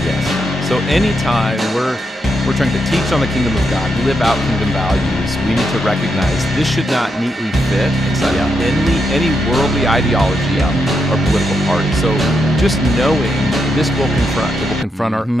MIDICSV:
0, 0, Header, 1, 4, 480
1, 0, Start_track
1, 0, Tempo, 663717
1, 1621, Time_signature, 4, 2, 24, 8
1, 10723, End_track
2, 0, Start_track
2, 0, Title_t, "Distorted electric guitar"
2, 0, Program_c, 0, 30
2, 0, Note_on_c, 0, 36, 94
2, 0, Note_on_c, 0, 43, 104
2, 0, Note_on_c, 0, 48, 121
2, 186, Note_off_c, 0, 36, 0
2, 186, Note_on_c, 0, 42, 85
2, 188, Note_off_c, 0, 43, 0
2, 188, Note_on_c, 0, 49, 102
2, 190, Note_off_c, 0, 48, 0
2, 190, Note_on_c, 0, 54, 113
2, 658, Note_off_c, 0, 42, 0
2, 659, Note_off_c, 0, 49, 0
2, 660, Note_off_c, 0, 54, 0
2, 664, Note_on_c, 0, 36, 87
2, 669, Note_on_c, 0, 43, 99
2, 670, Note_on_c, 0, 48, 117
2, 1040, Note_off_c, 0, 36, 0
2, 1043, Note_off_c, 0, 43, 0
2, 1044, Note_off_c, 0, 48, 0
2, 1623, Note_on_c, 0, 36, 104
2, 1626, Note_on_c, 0, 43, 123
2, 1627, Note_on_c, 0, 48, 110
2, 2108, Note_off_c, 0, 36, 0
2, 2108, Note_on_c, 0, 37, 93
2, 2109, Note_off_c, 0, 43, 0
2, 2109, Note_on_c, 0, 44, 103
2, 2114, Note_off_c, 0, 48, 0
2, 2114, Note_on_c, 0, 49, 122
2, 2579, Note_off_c, 0, 37, 0
2, 2579, Note_off_c, 0, 44, 0
2, 2582, Note_off_c, 0, 49, 0
2, 2586, Note_on_c, 0, 36, 100
2, 2590, Note_on_c, 0, 43, 96
2, 2595, Note_on_c, 0, 48, 96
2, 3068, Note_off_c, 0, 36, 0
2, 3068, Note_on_c, 0, 37, 93
2, 3072, Note_off_c, 0, 43, 0
2, 3072, Note_on_c, 0, 44, 91
2, 3073, Note_off_c, 0, 48, 0
2, 3073, Note_on_c, 0, 49, 98
2, 3538, Note_off_c, 0, 37, 0
2, 3541, Note_off_c, 0, 44, 0
2, 3541, Note_off_c, 0, 49, 0
2, 3541, Note_on_c, 0, 36, 100
2, 3545, Note_on_c, 0, 48, 110
2, 3546, Note_on_c, 0, 43, 100
2, 4015, Note_off_c, 0, 36, 0
2, 4015, Note_on_c, 0, 42, 100
2, 4016, Note_off_c, 0, 43, 0
2, 4016, Note_on_c, 0, 49, 113
2, 4024, Note_off_c, 0, 48, 0
2, 4024, Note_on_c, 0, 54, 126
2, 4488, Note_off_c, 0, 42, 0
2, 4491, Note_on_c, 0, 36, 106
2, 4492, Note_off_c, 0, 49, 0
2, 4492, Note_off_c, 0, 54, 0
2, 4495, Note_on_c, 0, 43, 86
2, 4495, Note_on_c, 0, 48, 105
2, 4874, Note_off_c, 0, 36, 0
2, 4876, Note_off_c, 0, 43, 0
2, 4876, Note_off_c, 0, 48, 0
2, 5447, Note_on_c, 0, 36, 84
2, 5450, Note_on_c, 0, 43, 106
2, 5452, Note_on_c, 0, 48, 115
2, 5926, Note_off_c, 0, 36, 0
2, 5929, Note_off_c, 0, 43, 0
2, 5929, Note_on_c, 0, 37, 93
2, 5931, Note_off_c, 0, 48, 0
2, 5931, Note_on_c, 0, 44, 89
2, 5936, Note_on_c, 0, 49, 108
2, 6410, Note_off_c, 0, 37, 0
2, 6411, Note_off_c, 0, 44, 0
2, 6413, Note_off_c, 0, 49, 0
2, 6414, Note_on_c, 0, 36, 87
2, 6418, Note_on_c, 0, 43, 107
2, 6418, Note_on_c, 0, 48, 101
2, 6892, Note_off_c, 0, 36, 0
2, 6894, Note_off_c, 0, 43, 0
2, 6894, Note_off_c, 0, 48, 0
2, 6895, Note_on_c, 0, 37, 104
2, 6897, Note_on_c, 0, 44, 101
2, 6901, Note_on_c, 0, 49, 111
2, 7369, Note_off_c, 0, 37, 0
2, 7371, Note_off_c, 0, 44, 0
2, 7375, Note_off_c, 0, 49, 0
2, 7378, Note_on_c, 0, 37, 93
2, 7380, Note_on_c, 0, 44, 108
2, 7383, Note_on_c, 0, 49, 116
2, 7658, Note_off_c, 0, 37, 0
2, 7659, Note_off_c, 0, 44, 0
2, 7661, Note_off_c, 0, 49, 0
2, 7668, Note_on_c, 0, 36, 91
2, 7675, Note_on_c, 0, 43, 97
2, 7759, Note_off_c, 0, 36, 0
2, 7762, Note_off_c, 0, 43, 0
2, 7769, Note_on_c, 0, 41, 96
2, 7770, Note_on_c, 0, 48, 100
2, 7858, Note_off_c, 0, 41, 0
2, 7858, Note_off_c, 0, 48, 0
2, 7867, Note_on_c, 0, 42, 104
2, 7870, Note_on_c, 0, 49, 110
2, 7878, Note_on_c, 0, 54, 105
2, 8142, Note_off_c, 0, 42, 0
2, 8144, Note_off_c, 0, 49, 0
2, 8148, Note_off_c, 0, 54, 0
2, 8155, Note_on_c, 0, 43, 100
2, 8155, Note_on_c, 0, 50, 90
2, 8159, Note_on_c, 0, 55, 114
2, 8623, Note_off_c, 0, 43, 0
2, 8623, Note_off_c, 0, 50, 0
2, 8625, Note_off_c, 0, 55, 0
2, 8630, Note_on_c, 0, 42, 109
2, 8633, Note_on_c, 0, 49, 98
2, 8635, Note_on_c, 0, 54, 99
2, 8814, Note_off_c, 0, 42, 0
2, 8817, Note_off_c, 0, 49, 0
2, 8817, Note_on_c, 0, 39, 104
2, 8818, Note_off_c, 0, 54, 0
2, 8820, Note_on_c, 0, 46, 106
2, 8826, Note_on_c, 0, 51, 116
2, 9097, Note_off_c, 0, 39, 0
2, 9099, Note_off_c, 0, 46, 0
2, 9102, Note_off_c, 0, 51, 0
2, 9106, Note_on_c, 0, 36, 96
2, 9109, Note_on_c, 0, 43, 110
2, 9194, Note_off_c, 0, 36, 0
2, 9197, Note_off_c, 0, 43, 0
2, 9197, Note_on_c, 0, 37, 101
2, 9199, Note_on_c, 0, 44, 105
2, 9291, Note_off_c, 0, 37, 0
2, 9293, Note_off_c, 0, 44, 0
2, 9295, Note_on_c, 0, 36, 95
2, 9299, Note_on_c, 0, 43, 107
2, 9302, Note_on_c, 0, 48, 106
2, 9772, Note_off_c, 0, 36, 0
2, 9774, Note_off_c, 0, 43, 0
2, 9775, Note_on_c, 0, 37, 102
2, 9776, Note_off_c, 0, 48, 0
2, 9782, Note_on_c, 0, 44, 120
2, 9782, Note_on_c, 0, 49, 109
2, 10251, Note_off_c, 0, 37, 0
2, 10253, Note_on_c, 0, 36, 97
2, 10256, Note_off_c, 0, 44, 0
2, 10256, Note_off_c, 0, 49, 0
2, 10259, Note_on_c, 0, 43, 94
2, 10262, Note_on_c, 0, 48, 100
2, 10723, Note_off_c, 0, 36, 0
2, 10723, Note_off_c, 0, 43, 0
2, 10723, Note_off_c, 0, 48, 0
2, 10723, End_track
3, 0, Start_track
3, 0, Title_t, "Fingered electric bass"
3, 0, Program_c, 1, 33
3, 0, Note_on_c, 1, 24, 106
3, 153, Note_off_c, 1, 24, 0
3, 183, Note_on_c, 1, 30, 99
3, 633, Note_off_c, 1, 30, 0
3, 656, Note_on_c, 1, 24, 106
3, 1015, Note_off_c, 1, 24, 0
3, 1623, Note_on_c, 1, 24, 98
3, 2073, Note_off_c, 1, 24, 0
3, 2097, Note_on_c, 1, 25, 104
3, 2551, Note_off_c, 1, 25, 0
3, 2585, Note_on_c, 1, 24, 103
3, 3034, Note_off_c, 1, 24, 0
3, 3064, Note_on_c, 1, 25, 115
3, 3514, Note_off_c, 1, 25, 0
3, 3545, Note_on_c, 1, 24, 102
3, 3995, Note_off_c, 1, 24, 0
3, 4020, Note_on_c, 1, 30, 104
3, 4472, Note_off_c, 1, 30, 0
3, 4496, Note_on_c, 1, 24, 104
3, 4855, Note_off_c, 1, 24, 0
3, 5455, Note_on_c, 1, 24, 102
3, 5909, Note_off_c, 1, 24, 0
3, 5936, Note_on_c, 1, 25, 104
3, 6390, Note_off_c, 1, 25, 0
3, 6414, Note_on_c, 1, 24, 104
3, 6869, Note_off_c, 1, 24, 0
3, 6901, Note_on_c, 1, 25, 112
3, 7352, Note_off_c, 1, 25, 0
3, 7377, Note_on_c, 1, 25, 113
3, 7646, Note_off_c, 1, 25, 0
3, 7665, Note_on_c, 1, 24, 100
3, 7756, Note_off_c, 1, 24, 0
3, 7764, Note_on_c, 1, 29, 93
3, 7854, Note_off_c, 1, 29, 0
3, 7861, Note_on_c, 1, 30, 106
3, 8128, Note_off_c, 1, 30, 0
3, 8139, Note_on_c, 1, 31, 110
3, 8595, Note_off_c, 1, 31, 0
3, 8626, Note_on_c, 1, 30, 91
3, 8806, Note_off_c, 1, 30, 0
3, 8822, Note_on_c, 1, 27, 108
3, 9088, Note_off_c, 1, 27, 0
3, 9101, Note_on_c, 1, 24, 89
3, 9190, Note_off_c, 1, 24, 0
3, 9194, Note_on_c, 1, 25, 94
3, 9289, Note_off_c, 1, 25, 0
3, 9299, Note_on_c, 1, 24, 104
3, 9751, Note_off_c, 1, 24, 0
3, 9783, Note_on_c, 1, 25, 106
3, 10233, Note_off_c, 1, 25, 0
3, 10257, Note_on_c, 1, 24, 116
3, 10711, Note_off_c, 1, 24, 0
3, 10723, End_track
4, 0, Start_track
4, 0, Title_t, "Drums"
4, 182, Note_on_c, 9, 49, 83
4, 188, Note_on_c, 9, 38, 111
4, 254, Note_off_c, 9, 49, 0
4, 260, Note_off_c, 9, 38, 0
4, 473, Note_on_c, 9, 49, 73
4, 545, Note_off_c, 9, 49, 0
4, 660, Note_on_c, 9, 36, 113
4, 660, Note_on_c, 9, 49, 91
4, 732, Note_off_c, 9, 36, 0
4, 732, Note_off_c, 9, 49, 0
4, 953, Note_on_c, 9, 49, 67
4, 1025, Note_off_c, 9, 49, 0
4, 1141, Note_on_c, 9, 49, 100
4, 1147, Note_on_c, 9, 38, 121
4, 1213, Note_off_c, 9, 49, 0
4, 1220, Note_off_c, 9, 38, 0
4, 1435, Note_on_c, 9, 49, 72
4, 1508, Note_off_c, 9, 49, 0
4, 1622, Note_on_c, 9, 36, 103
4, 1624, Note_on_c, 9, 49, 92
4, 1694, Note_off_c, 9, 36, 0
4, 1696, Note_off_c, 9, 49, 0
4, 1911, Note_on_c, 9, 49, 81
4, 1983, Note_off_c, 9, 49, 0
4, 2105, Note_on_c, 9, 49, 94
4, 2111, Note_on_c, 9, 38, 118
4, 2177, Note_off_c, 9, 49, 0
4, 2184, Note_off_c, 9, 38, 0
4, 2394, Note_on_c, 9, 49, 77
4, 2466, Note_off_c, 9, 49, 0
4, 2582, Note_on_c, 9, 36, 108
4, 2586, Note_on_c, 9, 49, 96
4, 2655, Note_off_c, 9, 36, 0
4, 2658, Note_off_c, 9, 49, 0
4, 2867, Note_on_c, 9, 49, 68
4, 2940, Note_off_c, 9, 49, 0
4, 3063, Note_on_c, 9, 49, 83
4, 3070, Note_on_c, 9, 38, 112
4, 3136, Note_off_c, 9, 49, 0
4, 3142, Note_off_c, 9, 38, 0
4, 3351, Note_on_c, 9, 49, 67
4, 3423, Note_off_c, 9, 49, 0
4, 3543, Note_on_c, 9, 36, 109
4, 3549, Note_on_c, 9, 49, 76
4, 3615, Note_off_c, 9, 36, 0
4, 3622, Note_off_c, 9, 49, 0
4, 3834, Note_on_c, 9, 49, 66
4, 3906, Note_off_c, 9, 49, 0
4, 4025, Note_on_c, 9, 49, 90
4, 4031, Note_on_c, 9, 38, 113
4, 4097, Note_off_c, 9, 49, 0
4, 4104, Note_off_c, 9, 38, 0
4, 4311, Note_on_c, 9, 49, 71
4, 4383, Note_off_c, 9, 49, 0
4, 4498, Note_on_c, 9, 36, 117
4, 4500, Note_on_c, 9, 49, 98
4, 4571, Note_off_c, 9, 36, 0
4, 4572, Note_off_c, 9, 49, 0
4, 4784, Note_on_c, 9, 49, 68
4, 4857, Note_off_c, 9, 49, 0
4, 4972, Note_on_c, 9, 49, 85
4, 4978, Note_on_c, 9, 38, 115
4, 5044, Note_off_c, 9, 49, 0
4, 5050, Note_off_c, 9, 38, 0
4, 5257, Note_on_c, 9, 49, 67
4, 5329, Note_off_c, 9, 49, 0
4, 5450, Note_on_c, 9, 49, 97
4, 5452, Note_on_c, 9, 36, 105
4, 5522, Note_off_c, 9, 49, 0
4, 5525, Note_off_c, 9, 36, 0
4, 5738, Note_on_c, 9, 49, 76
4, 5810, Note_off_c, 9, 49, 0
4, 5935, Note_on_c, 9, 49, 95
4, 5942, Note_on_c, 9, 38, 127
4, 6007, Note_off_c, 9, 49, 0
4, 6014, Note_off_c, 9, 38, 0
4, 6219, Note_on_c, 9, 49, 75
4, 6291, Note_off_c, 9, 49, 0
4, 6409, Note_on_c, 9, 49, 99
4, 6412, Note_on_c, 9, 36, 114
4, 6481, Note_off_c, 9, 49, 0
4, 6485, Note_off_c, 9, 36, 0
4, 6702, Note_on_c, 9, 49, 65
4, 6774, Note_off_c, 9, 49, 0
4, 6889, Note_on_c, 9, 49, 93
4, 6895, Note_on_c, 9, 38, 112
4, 6961, Note_off_c, 9, 49, 0
4, 6968, Note_off_c, 9, 38, 0
4, 7174, Note_on_c, 9, 49, 68
4, 7247, Note_off_c, 9, 49, 0
4, 7371, Note_on_c, 9, 49, 88
4, 7375, Note_on_c, 9, 36, 101
4, 7443, Note_off_c, 9, 49, 0
4, 7447, Note_off_c, 9, 36, 0
4, 7661, Note_on_c, 9, 49, 75
4, 7663, Note_on_c, 9, 36, 120
4, 7734, Note_off_c, 9, 49, 0
4, 7735, Note_off_c, 9, 36, 0
4, 7856, Note_on_c, 9, 49, 86
4, 7862, Note_on_c, 9, 38, 123
4, 7928, Note_off_c, 9, 49, 0
4, 7935, Note_off_c, 9, 38, 0
4, 8142, Note_on_c, 9, 36, 116
4, 8145, Note_on_c, 9, 49, 121
4, 8215, Note_off_c, 9, 36, 0
4, 8217, Note_off_c, 9, 49, 0
4, 8336, Note_on_c, 9, 49, 82
4, 8409, Note_off_c, 9, 49, 0
4, 8620, Note_on_c, 9, 49, 63
4, 8623, Note_on_c, 9, 36, 107
4, 8692, Note_off_c, 9, 49, 0
4, 8695, Note_off_c, 9, 36, 0
4, 8811, Note_on_c, 9, 49, 85
4, 8818, Note_on_c, 9, 38, 125
4, 8883, Note_off_c, 9, 49, 0
4, 8890, Note_off_c, 9, 38, 0
4, 9097, Note_on_c, 9, 49, 73
4, 9101, Note_on_c, 9, 36, 112
4, 9170, Note_off_c, 9, 49, 0
4, 9173, Note_off_c, 9, 36, 0
4, 9292, Note_on_c, 9, 49, 95
4, 9294, Note_on_c, 9, 36, 105
4, 9364, Note_off_c, 9, 49, 0
4, 9366, Note_off_c, 9, 36, 0
4, 9581, Note_on_c, 9, 49, 76
4, 9653, Note_off_c, 9, 49, 0
4, 9775, Note_on_c, 9, 49, 97
4, 9781, Note_on_c, 9, 38, 122
4, 9847, Note_off_c, 9, 49, 0
4, 9853, Note_off_c, 9, 38, 0
4, 10065, Note_on_c, 9, 49, 80
4, 10137, Note_off_c, 9, 49, 0
4, 10253, Note_on_c, 9, 49, 96
4, 10254, Note_on_c, 9, 36, 110
4, 10326, Note_off_c, 9, 36, 0
4, 10326, Note_off_c, 9, 49, 0
4, 10543, Note_on_c, 9, 49, 67
4, 10615, Note_off_c, 9, 49, 0
4, 10723, End_track
0, 0, End_of_file